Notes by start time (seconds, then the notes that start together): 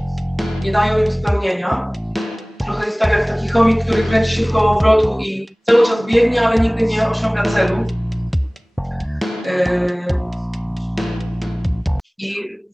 Already playing: F1
0.18 closed hi-hat
0.39 snare, closed hi-hat
0.62 closed hi-hat
0.83 closed hi-hat
1.06 closed hi-hat
1.27 kick, closed hi-hat
1.50 closed hi-hat
1.71 C2
1.94 A1, closed hi-hat
2.16 snare, closed hi-hat
2.38 closed hi-hat
2.60 F1, closed hi-hat
2.83 closed hi-hat
3.04 F1, kick, closed hi-hat
3.27 closed hi-hat
3.48 closed hi-hat
3.71 closed hi-hat
3.92 snare, closed hi-hat
4.15 closed hi-hat
4.36 snare, closed hi-hat
4.59 closed hi-hat
4.80 D2, kick, closed hi-hat
5.03 C2, closed hi-hat
5.47 closed hi-hat
5.68 snare, closed hi-hat
5.91 closed hi-hat
6.12 A#1, closed hi-hat
6.36 closed hi-hat
6.57 A#1, kick, closed hi-hat
6.80 closed hi-hat
7.01 closed hi-hat
7.24 closed hi-hat
7.45 snare, closed hi-hat
7.68 closed hi-hat
7.89 closed hi-hat
8.12 closed hi-hat
8.33 kick, closed hi-hat
8.56 closed hi-hat
8.77 F1
9.00 D2, closed hi-hat
9.21 snare, closed hi-hat
9.44 closed hi-hat
9.65 A#1, closed hi-hat
9.88 closed hi-hat
10.09 A#1, kick, closed hi-hat
10.33 closed hi-hat
10.54 closed hi-hat
10.77 closed hi-hat
10.98 snare, closed hi-hat
11.21 closed hi-hat
11.42 snare, closed hi-hat
11.64 kick, closed hi-hat
11.86 F1, kick, closed hi-hat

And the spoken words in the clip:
nie dają im spełnienia. Trochę jest tak jak taki chomik, który kręci się w kołowrotku i cały czas biegnie, ale nigdy nie osiąga celu. I